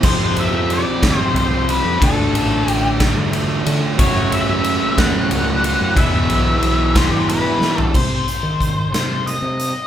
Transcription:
0.03 overdriven electric guitar F2 C3, fingered electric bass F2, distorted electric guitar F3 G#3 C4 F4, lead electric guitar C5, kick, crash
0.36 lead electric guitar E5, ride
0.53 fingered electric bass F2
0.70 lead electric guitar D5, ride
1.03 fingered electric bass D2, kick, snare, ride
1.18 lead electric guitar C5
1.34 fingered electric bass C2, lead electric guitar C5, ride
1.69 lead electric guitar B4, ride
1.85 fingered electric bass F2
2.00 fingered electric bass D2, distorted electric guitar D3 A3 D4 F4, lead electric guitar A4, kick, ride
2.34 fingered electric bass A1, ride
2.67 fingered electric bass A1, lead electric guitar G4, ride
3.00 kick, snare, ride
3.17 fingered electric bass D3
3.33 ride
3.66 fingered electric bass D3, ride
3.98 overdriven electric guitar F#2 C#3, fingered electric bass F#2, distorted electric guitar F#3 A3 C#4 F#4, lead electric guitar C#5, kick, ride
4.32 lead electric guitar E5, ride
4.49 fingered electric bass F#2
4.64 ride
4.98 fingered electric bass D#2, lead electric guitar F#5, kick, snare, ride
5.31 fingered electric bass C#2, ride
5.64 ride
5.81 fingered electric bass F#2
5.95 overdriven electric guitar E2 B2, fingered electric bass E2, distorted electric guitar E3 G#3 B3, lead electric guitar E5, kick, ride
5.99 distorted electric guitar E4
6.30 fingered electric bass B1, ride
6.62 fingered electric bass B1, ride
6.95 lead electric guitar C5, kick, snare, ride
7.11 fingered electric bass E3
7.29 lead electric guitar B4, ride
7.61 fingered electric bass E3, snare
7.78 lead electric guitar A4, floor tom
7.94 fingered electric bass C3, lead electric guitar C5, kick, crash
8.28 closed hi-hat
8.43 fingered electric bass D#3
8.60 kick, closed hi-hat
8.92 fingered electric bass C3, lead electric guitar C5, snare, closed hi-hat
9.26 lead electric guitar D#5, closed hi-hat
9.42 fingered electric bass C3
9.59 closed hi-hat

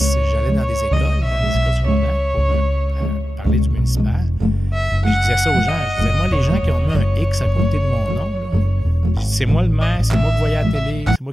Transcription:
Already playing: fingered electric bass C#2, steel-string acoustic guitar C#3, violin C#5
0.00 steel-string acoustic guitar G#3
0.47 steel-string acoustic guitar C#3 G#3
0.60 violin C#5
0.91 fingered electric bass C#2, steel-string acoustic guitar C#3 G#3, violin D#5
1.23 fingered electric bass B1, violin E5
1.41 steel-string acoustic guitar C#3 G#3
1.55 fingered electric bass B1
1.86 fingered electric bass C#2, steel-string acoustic guitar C#3 G#3, violin C#5
2.37 fingered electric bass C#2
2.49 steel-string acoustic guitar C#3 G#3
3.00 steel-string acoustic guitar C#3 G#3
3.44 fingered electric bass C#2, steel-string acoustic guitar C#3 G#3
3.77 fingered electric bass B1
3.95 steel-string acoustic guitar C#3 G#3
4.09 fingered electric bass E1
4.40 fingered electric bass F#1, steel-string acoustic guitar F#3 A3
4.73 violin E5
4.92 fingered electric bass F#1
5.03 steel-string acoustic guitar F#3 A3, violin F#5
5.53 steel-string acoustic guitar F#3 A3
5.68 violin D#5
5.98 fingered electric bass F#1, steel-string acoustic guitar F#3 A3
6.31 fingered electric bass E1, violin C#5
6.49 steel-string acoustic guitar F#3 A3
6.63 fingered electric bass E1
6.89 steel-string acoustic guitar F#3, violin D#5
6.94 fingered electric bass F#1, steel-string acoustic guitar A3, violin C#5
7.45 fingered electric bass F#1
7.57 steel-string acoustic guitar F#3 A3
8.08 steel-string acoustic guitar F#3 A3
8.52 fingered electric bass F#1, steel-string acoustic guitar F#3 A3
8.85 fingered electric bass E1
9.03 steel-string acoustic guitar F#3 A3
9.16 fingered electric bass G#1
9.47 fingered electric bass A1, steel-string acoustic guitar A2 E3 A3
9.81 violin D#5
9.99 fingered electric bass A1
10.11 steel-string acoustic guitar A2 E3 A3, violin E5, clap
10.61 steel-string acoustic guitar A2 E3 A3
10.75 violin E5
11.06 fingered electric bass A1, steel-string acoustic guitar A2 E3 A3, violin F#5, clap

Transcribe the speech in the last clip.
J'allais dans des écoles, dans des écoles secondaires pour euh, euh, parler du municipal. Puis je disais ça aux gens. Je disais, moi, les gens qui ont mis un X à côté de mon nom, là, je dis, c'est moi le maire, c'est moi qui voyais à la télé, c'est moi